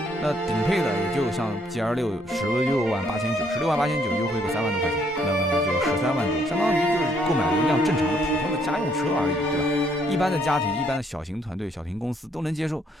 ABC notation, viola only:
X:1
M:3/4
L:1/8
Q:1/4=82
K:Bb
V:1 name="Viola" clef=bass
F,4- F, z | B, B, B, B, B, B, | D, D, D, D, D, D, | E,6 |
D,4- D, z |]